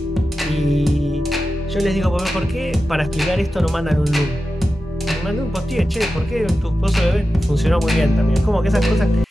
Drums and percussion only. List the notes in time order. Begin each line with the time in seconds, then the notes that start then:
0.17 kick
0.32 closed hi-hat
0.40 clap, closed hi-hat, claves
0.87 kick, closed hi-hat
1.25 closed hi-hat
1.33 clap
1.80 closed hi-hat
2.04 kick
2.19 closed hi-hat
2.27 clap, closed hi-hat
2.43 kick
2.74 kick, closed hi-hat
3.13 closed hi-hat
3.21 clap
3.36 kick
3.60 kick
3.68 closed hi-hat
3.91 kick
4.06 closed hi-hat
4.15 clap, closed hi-hat, claves
4.62 kick, closed hi-hat
5.01 closed hi-hat
5.09 clap
5.55 closed hi-hat
5.71 closed hi-hat
5.79 kick
5.94 closed hi-hat
6.02 clap, closed hi-hat
6.18 kick
6.49 kick, closed hi-hat
6.88 closed hi-hat
6.95 clap
7.11 kick
7.35 kick
7.42 closed hi-hat
7.66 kick
7.81 closed hi-hat
7.90 clap, closed hi-hat, claves
8.36 kick, closed hi-hat
8.75 closed hi-hat
8.83 clap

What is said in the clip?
y yo les digo, ¿por qué para explicar esto no mandan un Loom? Y mandé un post che, ¿por qué en tu esposo funcionó muy bien también? Es como que esas cosas,